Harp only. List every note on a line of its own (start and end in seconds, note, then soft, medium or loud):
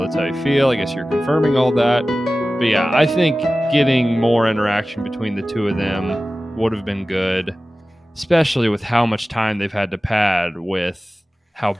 0.00 0.14 E4 medium
0.00 1.63 F#4 medium
0.00 0.60 B4 medium
0.00 0.15 C#5 medium
0.14 2.76 E4 medium
1.11 3.39 G#4 medium
1.43 2.08 B4 medium
2.08 4.13 B4 medium
2.26 2.75 C#5 medium
2.75 2.81 C#5 medium
2.92 3.50 D#5 medium
3.44 5.16 E5 medium